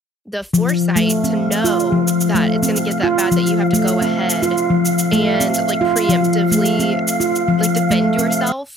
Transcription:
0.53 handpan F3, synth texture F5, shaker
0.69 shaker
0.96 handpan A3, shaker
1.10 shaker
1.24 handpan C4, shaker
1.52 shaker
1.64 handpan F4, shaker
1.80 shaker
1.92 handpan F3
2.08 shaker
2.21 shaker
2.35 handpan A3, shaker
2.63 handpan C4, shaker
2.76 shaker
2.91 shaker
3.03 handpan F4
3.19 shaker
3.31 handpan F3, shaker
3.47 shaker
3.73 handpan A3, shaker
3.88 shaker
4.01 handpan C4, shaker
4.30 shaker
4.42 handpan F4, shaker
4.58 shaker
4.70 handpan F3
4.85 shaker
4.99 shaker
5.12 handpan A3, shaker
5.40 handpan C4, shaker
5.54 shaker
5.69 shaker
5.81 handpan F4
5.96 shaker
6.09 handpan F3, shaker
6.24 shaker
6.51 handpan A3, shaker
6.66 shaker
6.79 handpan C4, shaker
7.08 shaker
7.20 handpan F4, shaker
7.36 shaker
7.48 handpan F3
7.63 shaker
7.77 shaker
7.91 handpan A3, shaker
8.18 handpan C4, shaker
8.32 shaker
8.47 shaker

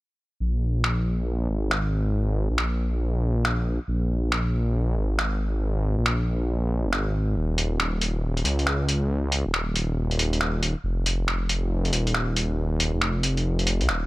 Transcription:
0.41 detuned saw bass A#1
0.84 finger snap
1.49 detuned saw bass G#1
1.71 finger snap
2.50 detuned saw bass A#1
2.58 finger snap
3.45 finger snap
3.88 detuned saw bass A#1
4.32 finger snap
4.97 detuned saw bass G#1
5.19 finger snap
5.98 detuned saw bass A#1
6.06 finger snap
6.85 detuned saw bass F1
6.93 detuned saw bass G#1, finger snap
7.36 detuned saw bass D#1
7.58 closed hi-hat
7.80 finger snap
8.01 closed hi-hat
8.37 closed hi-hat
8.45 detuned saw bass C#2, closed hi-hat
8.59 closed hi-hat
8.67 finger snap
8.89 closed hi-hat
9.32 closed hi-hat
9.46 detuned saw bass D#1
9.54 finger snap
9.76 closed hi-hat
10.11 closed hi-hat
10.19 closed hi-hat
10.33 closed hi-hat
10.41 finger snap
10.63 closed hi-hat
10.84 detuned saw bass F1
11.06 closed hi-hat
11.28 finger snap
11.49 closed hi-hat
11.85 closed hi-hat
11.93 detuned saw bass D#1, closed hi-hat
12.07 closed hi-hat
12.14 finger snap
12.36 closed hi-hat
12.80 closed hi-hat
12.94 detuned saw bass F1
13.01 finger snap
13.23 closed hi-hat
13.37 closed hi-hat
13.59 closed hi-hat
13.67 closed hi-hat
13.81 detuned saw bass C2, closed hi-hat
13.89 detuned saw bass D#1, finger snap

